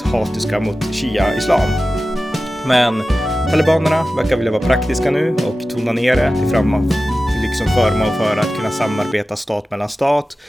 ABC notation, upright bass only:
X:1
M:4/4
L:1/8
Q:1/4=79
K:D
V:1 name="Upright bass" clef=bass
F,,, A,,,3 F,,, z3 | B,,, F,,3 B,,, z3 | F,,, C,,3 F,,, z3 |]